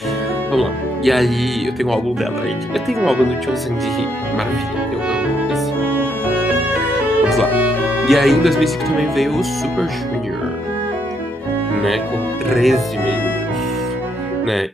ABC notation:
X:1
M:2/4
L:1/16
Q:1/4=116
K:A
V:1 name="Violin"
c4 A4 | G4 G2 B2 | F4 E4- | E4 G4- |
G4 A4 | A4 c4- | [K:E] c8 | d4 c4 |
B4 G4 | G6 z2 | B8 | c8 |
=c4 e4 | B6 z2 |]
V:2 name="Cello"
E2 F2 E2 D C | B,6 z2 | C D C2 C2 F2 | E E D2 C3 B, |
C D C2 C2 F2 | E E D2 C3 A, | [K:E] F2 c2 B2 A2 | =G2 F2 G4 |
D E D2 D C2 A, | B,4 F C2 D | E2 G2 F2 E2 | C2 D2 E B,2 C |
E2 G2 F2 E2 | D4 F C2 D |]
V:3 name="Grand piano"
C,,2 [EA]2 D,,2 [FA]2 | E,,2 B,,2 G,2 B,,2 | A,,2 E,2 E2 A,2 | E,,2 B,,2 [EG]2 B,2 |
A,,,2 E,,2 [EA]2 C2 | C,,2 C,2 [EA]2 C2 | [K:E] A,,,2 E,,2 [Ec]2 C2 | ^A,,,2 ^A,,2 [Ec]2 C2 |
B,,,2 [Fd]2 C,,2 [Ee]2 | B,,,2 [Ee]2 B,,,2 [Fd]2 | E,,2 G,2 e2 E2 | A,,,2 A,2 e2 E2 |
A,,,2 [Ae]2 A,,,2 [Fe]2 | B,,,2 B,2 B2 F2 |]
V:4 name="Viola"
A,4 F,4 | G,6 z2 | C D C2 C2 F2 | E E D2 C3 B, |
C D C2 C2 F2 | E E D2 C3 A, | [K:E] F2 c2 B2 A2 | =G2 F2 G4 |
D E D2 D C2 A, | B,6 z2 | G,8 | E,8 |
E,4 E,4 | F,4 F,2 z2 |]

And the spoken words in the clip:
Vamos lá. E aí, eu tenho um álbum dela, gente. Eu tenho um álbum do Chon Sang-ji. Maravilha. Eu amo esse álbum. Vamos lá. E aí, em 2005 também veio o Super Junior, né? Com 13 membros, né?